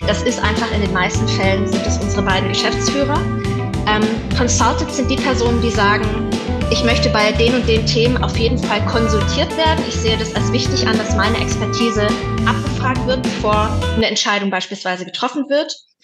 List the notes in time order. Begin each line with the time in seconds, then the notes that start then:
0.00 E2 G3 B3 D4 E4 A4 B4, kick
0.08 B4
0.14 muted clean electric guitar stroke
0.28 D4 A4, closed hi-hat
0.43 E2, snare
0.56 snare, closed hi-hat
0.72 E2, snare
0.85 E3 B3, kick, closed hi-hat
1.14 A2 G3 B3 D4 E4 G4 A4, kick, closed hi-hat
1.43 G2 F#3 B3 D4 E4 F#4 D5, muted clean electric guitar stroke, kick, closed hi-hat
1.50 G3
1.57 A3
1.72 E4, snare, closed hi-hat
1.86 E2 B3
2.01 F#1 G4, muted clean electric guitar stroke, closed hi-hat
2.15 G1 B3
2.29 A1 G3 A3 B3 C4 E4 A4, kick, closed hi-hat
2.44 muted clean electric guitar stroke
2.58 B3, closed hi-hat
2.72 A1, snare
2.87 snare, closed hi-hat
3.02 A1
3.15 A2 A3, kick, closed hi-hat
3.44 A1 G3 B3 C4 E4 G4, kick, closed hi-hat
3.59 B3
3.73 B1 G3 B3 C4 E4 A4, muted clean electric guitar stroke, kick, closed hi-hat
3.88 C4
4.02 C4, snare, closed hi-hat
4.17 B1
4.31 E2 G3 B3 D4 E4 B4, muted clean electric guitar stroke, kick, closed hi-hat
4.45 F#1 D4
4.59 E1 E4, closed hi-hat
4.64 B4
4.74 muted clean electric guitar stroke
4.88 D4 G4, closed hi-hat
5.03 E1
5.17 F#4, snare, closed hi-hat
5.32 E1
5.46 E2 B3 G4, kick, open hi-hat
5.75 A1 G3 B3 D4 E4 G4, kick, closed hi-hat
6.03 G1 G3 B3 D4 E4 A4, muted clean electric guitar stroke, kick, closed hi-hat
6.11 B4
6.17 A3
6.32 A4, snare, closed hi-hat
6.47 E1 B3 B4
6.61 D2 F#3 C4 D4 E4 B4 D5, muted clean electric guitar stroke, kick, open hi-hat
6.76 C2 B3
6.90 D2 A3, closed hi-hat
7.04 muted clean electric guitar stroke
7.19 B3, closed hi-hat
7.34 D2, snare
7.47 snare, closed hi-hat
7.62 D2, snare
7.76 D3 A3, kick, closed hi-hat
8.05 D2 F#3 C4 D4 E4 B4, kick, closed hi-hat
8.21 B3
8.34 D2 F#3 C4 D4 E4 A4, muted clean electric guitar stroke, kick, closed hi-hat
8.49 C4
8.63 C4 E4, snare, closed hi-hat
8.79 G2
8.92 C2 D4, muted clean electric guitar stroke, open hi-hat
9.07 D2 D4
9.21 E2 G3 B3 D4 E4 B4, kick, closed hi-hat
9.36 muted clean electric guitar stroke
9.50 D4 A4, closed hi-hat
9.65 E2, snare
9.77 snare, closed hi-hat
9.93 E2, snare
10.07 E3 B3, kick, open hi-hat
10.36 A2 G3 B3 D4 E4 G4 B4, kick, closed hi-hat
10.65 G2 F#3 B3 D4 E4 F#4 B4, muted clean electric guitar stroke, kick, closed hi-hat
10.72 G3
10.80 A3
10.93 E4, snare, closed hi-hat
11.09 E2 B3
11.23 F#1 G4, muted clean electric guitar stroke, open hi-hat
11.37 G1 B3
11.51 A1 G3 A3 B3 C4 E4 G#4, kick, closed hi-hat
11.59 A4
11.66 muted clean electric guitar stroke
11.80 B3, closed hi-hat
11.95 A1
12.09 snare, closed hi-hat
12.22 A1
12.38 A2 A3, kick, open hi-hat
12.67 A1 G3 B3 C4 E4 A4, kick, closed hi-hat
12.81 B3
12.95 B1 G3 B3 C4 E4 A4, muted clean electric guitar stroke, kick, closed hi-hat
13.11 C4
13.24 C4, snare, closed hi-hat
13.39 B1
13.53 E2 F#3 B3 D4 E4 B4, muted clean electric guitar stroke, kick, open hi-hat
13.59 G3
13.67 F#1 D4
13.82 E2 E4 B4, closed hi-hat
13.97 muted clean electric guitar stroke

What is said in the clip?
Das ist einfach in den meisten Fällen sind es unsere beiden Geschäftsführer. Ähm, Consulted sind die Personen, die sagen, ich möchte bei den und den Themen auf jeden Fall konsultiert werden. Ich sehe das als wichtig an, dass meine Expertise abgefragt wird, bevor eine Entscheidung beispielsweise getroffen wird.